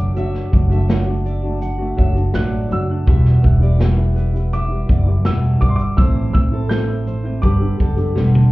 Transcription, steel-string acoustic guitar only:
0.17 E5
0.71 E5
1.25 D5
1.62 F#5
1.97 E5
2.34 D5
3.08 E5
3.62 D5
4.16 B4
4.53 E5
4.90 D5
5.26 B4
5.62 D5
5.99 C5
6.53 A4
7.07 C5
7.44 B4
7.81 A4
8.17 B4

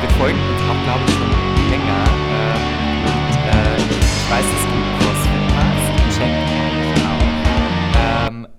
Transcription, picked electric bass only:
0.10 F#1
0.35 F#1
0.59 F#1
0.83 F#1
1.08 F#1
1.32 F#1
1.57 F#1
1.81 F#1
2.06 D2
2.30 D2
2.55 D2
2.79 D2
3.03 D2
3.28 D2
3.52 D2
3.78 A1
4.01 G1
4.26 G1
4.51 G1
4.75 G1
5.00 G1
5.24 G1
5.49 G1
5.73 G1
5.98 D#2
6.22 D#2
6.46 D#2
6.70 D#2
6.95 D#2
7.20 D#2
7.44 D#2
7.69 F2
7.94 F#1
8.17 F#1

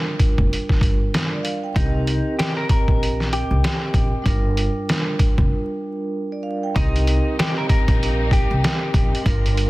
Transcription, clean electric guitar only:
1.76 D#4
2.39 G4
2.57 A#4
2.71 A#4
3.33 G4
6.77 D#4
7.39 G4
7.58 A#4
7.70 A#4
8.33 G4

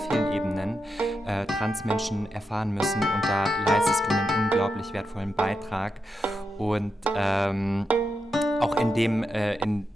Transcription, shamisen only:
0.10 A3
1.00 A#3
1.90 A3
2.80 G3
3.67 A3
4.52 A#3
5.39 A3
6.24 G3
7.06 A3
7.90 A#3
8.77 A3

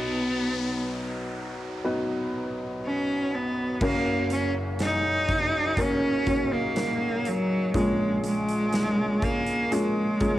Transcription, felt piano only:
Already playing: B1 B2 F#3 B3 D#4 B4
1.84 F#3 B3 D#4 B4
3.82 F#1 F#2 F#3 A#3 C#4 A#4
5.77 F#3 A#3 C#4 A#4
6.27 F#3 A#3 C#4 C#5
7.74 A#1 A#2 F3 A#3 C#4 G#4
9.71 F3 A#3 C#4 G#4
10.20 F3 A#3 C#4 G#4

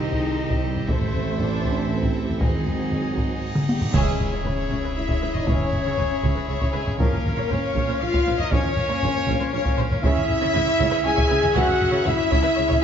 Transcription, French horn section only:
Already playing: D#4
0.64 G3
0.89 A3
1.41 D4
1.91 C4
2.43 C4
3.70 G3
3.95 G#3
4.45 C#4
4.97 E4
5.39 D#4
5.48 C#4
6.49 C#4
6.76 G#3
7.01 A#3
7.50 C#4
8.02 F4
8.41 D#4
8.53 C#4
9.54 C#4
10.03 E4
11.06 G#4
11.57 F#4
12.07 E4

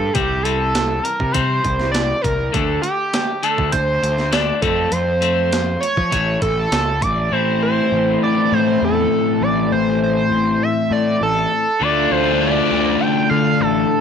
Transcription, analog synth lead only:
Already playing: A4
0.13 G4
0.43 A4
1.03 A#4
1.32 C5
1.92 D5
2.21 A#4
2.53 A4
2.82 G4
3.43 A4
3.72 C5
4.33 D5
4.62 A4
4.92 C5
5.81 C#5
6.42 A4
7.01 D5
7.32 C5
7.62 C5
8.23 D5
8.53 C5
8.84 A4
9.42 D5
9.72 C5
10.03 C5
10.63 E5
10.93 D5
11.23 A4
11.82 D5
12.11 C5
12.41 D5
13.00 G5
13.30 F5
13.61 A4

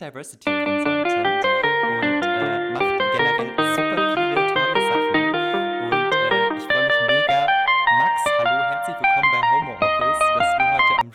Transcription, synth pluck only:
0.47 G2
0.66 G2
0.86 D3
1.25 G2
1.44 G2
1.64 D3
1.83 A#3
2.03 G2
2.21 G2
2.42 D3
2.80 G2
3.00 G2
3.19 D3
3.39 A#3
3.58 D#3
3.78 D#3
3.97 G3
4.36 D#3
4.55 D#3
4.75 G3
4.95 D#4
5.14 D#3
5.34 D#3
5.54 G3
5.92 D#3
6.12 D#3
6.31 G3
6.50 D#4

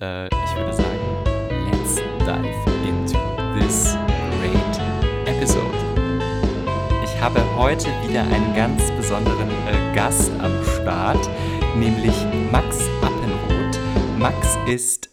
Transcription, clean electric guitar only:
0.32 E4 B4
0.56 E4 C#5
0.79 E4 B4
1.26 E4 C#5
1.50 D#4 B4
1.97 B3 G#4
2.21 C4 A4
2.44 D#4 B4
2.68 C4 A4
3.14 E4 B4
3.38 C4 A4
3.62 A3 F#4
3.85 G#3 E4
4.09 B3 G#4
4.32 A3 F#4
4.56 G#3 E4
4.79 A3 F#4
5.03 B3 G#4
5.26 B3 G#4
5.50 E4 B4
5.73 B3 G#4
5.97 C4 A4
6.20 C4 A4
6.67 E4 C5
6.91 E4 C5
7.37 E4 B4
7.84 B3 G#4
8.08 A3 F#4
8.32 G#3 E4
8.56 A3 F#4
8.80 B3 G#4
9.03 B3 G#4
9.26 E4 B4
9.50 B3 G#4
9.73 C#4 A4
9.97 C#4 A4
10.44 E4 C#5
10.68 E4 C#5
11.15 E4 B4
11.61 B3 G#4
11.85 A3 F#4
12.09 G#3 E4
12.32 A3 F#4
12.56 B3 G#4
12.80 B3 G#4
13.03 E4 B4
13.27 B3 G#4
13.50 C4 A4
13.74 C4 A4
14.21 E4 C5
14.45 E4 C5

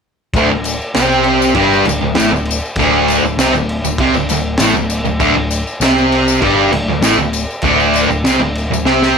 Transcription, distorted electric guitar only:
0.35 D2 D3
0.50 D2
0.95 C3 C4
1.55 G2 G3
1.87 D2
2.01 D2
2.15 A2 A3
2.32 D2
2.78 D2 D3
3.24 D2
3.39 C3 C4
3.54 D2
3.84 D2
4.00 C3 C4
4.15 D2
4.30 D2
4.61 A2 A3
4.75 D2
5.05 D2
5.20 D2 D3
5.35 D2
5.81 C3 C4
6.42 G2 G3
6.73 D2
6.88 D2
7.02 A2 A3
7.17 D2
7.63 D2 D3
8.09 D2
8.24 C3 C4
8.40 D2
8.71 D2
8.86 C3 C4

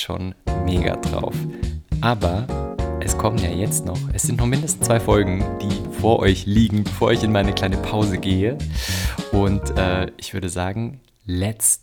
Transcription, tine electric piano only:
0.47 F#3 A#3 C#4 F4
0.76 F#3 A#3 C#4 E4
0.84 F4
2.49 F#3 A#3 C#4 G#4
2.78 F#3 A#3 C#4 F4
3.07 F#3 A#3 C#4 F#4
4.81 F#3 A#3 C#4 F#4
5.10 G#3 A#3 C#4 D#4
5.39 G#3 A#3 C#4 F4
7.14 G#3 A#3 C#4 F#4
7.43 G#3 A#3 C#4 F#4
7.73 G#3 A#3 C#4 D#4
9.18 G#4 C#5
9.33 A#4 D#5
9.63 F4 A#4
9.76 F#3 A#3 C#4 F4

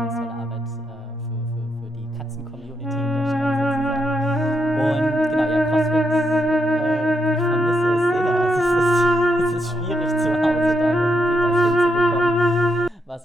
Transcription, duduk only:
Already playing: A#3
2.80 C#4
4.36 D#4
7.38 F4
8.12 F#4
8.61 F4
9.87 D#4
10.93 F4

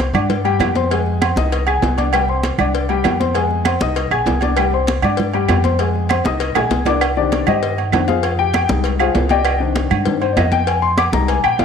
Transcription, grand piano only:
0.14 D4 D5 D6
0.45 G3 G4 G5
0.76 C4 C5 C6
0.91 G#3 G#4 G#5
1.22 C4 C5 C6
1.37 D#4 D#5 D#6
1.67 G#4 G#5 G#6
1.98 D4 D5 D6
2.14 G3 G4 G5
2.29 C4 C5 C6
2.59 D4 D5 D6
2.90 G3 G4 G5
3.20 C4 C5 C6
3.35 G#3 G#4 G#5
3.66 C4 C5 C6
3.81 D#4 D#5 D#6
4.12 G#4 G#5 G#6
4.43 D4 D5 D6
4.58 G3 G4 G5
4.73 C4 C5 C6
5.04 D4 D5 D6
5.34 G3 G4 G5
5.64 C4 C5 C6
5.79 G#3 G#4 G#5
6.11 C4 C5 C6
6.26 D#4 D#5 D#6
6.56 G#4 G#5 G#6
6.87 D4 D5 D6
7.17 D#3 C4 D4 G4 D5
7.48 D#4 G4 C5 D#5
7.93 D#3 C4 D4
8.08 F4 G#4 C5 F5
8.39 G4 G5
8.69 G3 G#3 D#4
9.00 F4 G#4 C5 F5
9.31 G4 D5 D#5 G5
9.60 D#3 C4 D4
10.06 D#3 C4 D4
10.21 C5
10.33 D5
10.37 D#5
10.52 G5
10.67 G#5
10.82 C6
10.98 D6
11.13 G3 G#3 D#4 A#5
11.29 G#5
11.44 G5
11.59 F5

